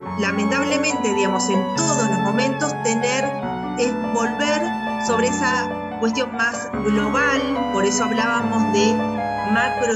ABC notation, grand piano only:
X:1
M:4/4
L:1/16
Q:1/4=73
K:F#m
V:1 name="Grand piano"
F,, C A c f a f c C, C A c f a f c | B,,, D B d f b f d F,, D B d f b f d | C,, D B d ^e b e d G,, D B d e b e d |]